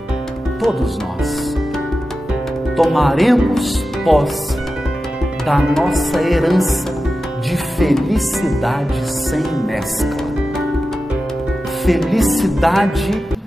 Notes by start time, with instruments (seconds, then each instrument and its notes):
Already playing: kora G2 G3 E4 B4 C5 D5
0.08 kora C3 C4, djembe slap, djembe bass
0.28 djembe slap
0.36 djembe slap, djembe tone
0.45 kora F#4, djembe bass
0.56 djembe slap
0.64 kora C4, djembe slap
0.82 djembe bass
0.91 djembe tone
1.00 kora E4, djembe slap
1.19 kora D3, djembe bass
1.38 djembe slap
1.47 djembe tone
1.55 kora G4, djembe slap, djembe bass
1.74 kora D4 F#4, djembe slap
1.92 djembe bass
2.02 djembe slap, djembe tone
2.11 kora A4, djembe slap
2.20 djembe slap
2.29 kora C3 C4, djembe slap, djembe bass
2.47 djembe slap
2.56 djembe slap, djembe tone
2.65 kora F#4, djembe bass
2.75 djembe slap
2.83 kora C4, djembe slap
3.01 djembe bass
3.10 djembe tone
3.20 kora E4, djembe slap
3.38 kora G2, djembe bass
3.57 djembe slap
3.65 djembe tone
3.74 kora C5, djembe slap, djembe bass
3.94 kora G3 B4, djembe slap
4.12 djembe bass
4.21 djembe slap, djembe tone
4.30 kora D5, djembe slap
4.40 djembe slap
4.49 kora C3, djembe slap, djembe bass
4.58 kora F#5
4.67 kora G5, djembe slap
4.76 kora B4, djembe tone
4.85 kora C5, djembe slap, djembe bass
4.94 kora D5
5.04 kora C4 E5, djembe slap
5.13 kora C5
5.21 kora D5, djembe bass
5.32 kora E5
5.40 kora B4, djembe slap
5.49 kora C5, djembe slap
5.58 kora D3 B4, djembe slap, djembe bass
5.67 kora A4, djembe slap
5.76 kora G4, djembe slap
5.86 kora B4, djembe tone
5.95 kora A4, djembe bass
6.04 kora G4, djembe slap
6.14 kora D4 F#4, djembe slap
6.23 kora G4
6.32 kora F#4, djembe slap, djembe bass
6.41 kora E4, djembe tone
6.50 kora D4, djembe slap
6.59 kora C4
6.68 kora C3 C4, djembe slap, djembe bass
6.87 djembe slap
6.96 djembe slap, djembe tone
7.05 kora F#4, djembe bass
7.14 djembe slap
7.23 kora C4, djembe slap
7.51 djembe tone
7.60 kora E4, djembe slap
7.78 kora G2, djembe bass
7.97 djembe slap
8.06 djembe tone
8.15 kora C5, djembe slap, djembe bass
8.33 kora G3 B4, djembe slap
8.52 djembe bass
8.61 djembe slap, djembe tone
8.71 kora D5
8.80 djembe slap
8.89 kora C3 C4, djembe slap, djembe bass
9.08 djembe slap
9.17 djembe slap, djembe tone
9.26 kora F#4, djembe bass
9.36 djembe slap
9.44 kora C4, djembe slap
9.73 djembe tone
9.81 kora E4, djembe slap
9.99 kora D3, djembe bass
10.19 djembe slap
10.28 djembe tone
10.36 kora G4, djembe slap, djembe bass
10.54 kora D4 F#4, djembe slap
10.74 djembe bass
10.83 djembe slap, djembe tone
10.91 kora A4, djembe slap
11.02 djembe slap
11.10 kora C3 C4, djembe slap, djembe bass
11.30 djembe slap
11.40 djembe slap, djembe tone
11.47 kora F#4, djembe bass
11.57 djembe slap
11.65 kora C4, djembe slap
11.85 djembe bass
11.94 djembe tone
12.02 kora E4, djembe slap
12.20 kora G2, djembe bass
12.40 djembe slap
12.48 djembe tone
12.57 kora C5, djembe slap, djembe bass
12.75 kora G3 B4, djembe slap
12.95 djembe bass
13.04 djembe slap, djembe tone
13.12 kora D5, djembe slap
13.22 djembe slap
13.31 kora C3, djembe bass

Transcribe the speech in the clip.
todos nós tomaremos posse da nossa herança de felicidade sem mescla, felicidade